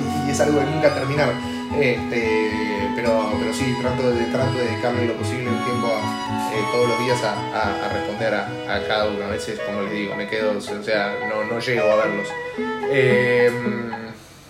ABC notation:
X:1
M:2/4
L:1/16
Q:1/4=111
K:F#
V:1 name="Violin"
f6 d' c' | [K:E] b4 a2 g2 | b4 z2 d' c' | b4 a2 g2 |
b4 z4 | c'4 b2 a2 | c'4 b2 b a | g4 f4 |
e4 z4 | z2 g2 z2 g2 | z2 a2 z2 a2 | z2 b2 z2 b2 |
z2 b2 z2 b2 |]
V:2 name="Violin"
F6 z2 | [K:E] G2 G2 G2 G2 | A2 A2 A2 A2 | G2 G2 G2 G2 |
G2 G2 G2 G2 | F2 F2 F2 F2 | A2 A2 A2 A2 | B2 B2 B2 B2 |
B2 B2 B2 B2 | z2 e2 z2 e2 | z2 f2 z2 f2 | z2 g2 z2 g2 |
z2 g2 z2 g2 |]
V:3 name="Viola"
A,4 D2 C2 | [K:E] B,2 B,2 B,2 B,2 | B,2 B,2 B,2 B,2 | B,2 B,2 B,2 B,2 |
E2 E2 E2 E2 | C2 C2 C2 C2 | D2 D2 D2 D2 | E2 E2 D2 D2 |
G2 G2 B2 c2 | E,4 B,4 | D,4 D,4 | E,4 B,4 |
G,4 G,4 |]
V:4 name="Cello" clef=bass
F,,6 z2 | [K:E] E,,2 E,,2 E,,2 E,,2 | D,,2 D,,2 D,,2 D,,2 | E,,2 E,,2 E,,2 E,,2 |
G,,2 G,,2 G,,2 G,,2 | A,,2 A,,2 A,,2 A,,2 | B,,2 B,,2 B,,2 B,,2 | E,,2 E,,2 B,,2 B,,2 |
E,,2 E,,2 E,,2 d c | B4 A2 G2 | B4 z2 d c | B4 A2 G2 |
B4 z4 |]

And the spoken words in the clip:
y, es algo de nunca terminar. Este, pero, pero sí, trato de, trato de dedicarle lo posible un tiempo a, eh, todos los días a, responder a, cada uno. A veces, como les digo, me quedo, o sea, no, no llego a verlos. Eh,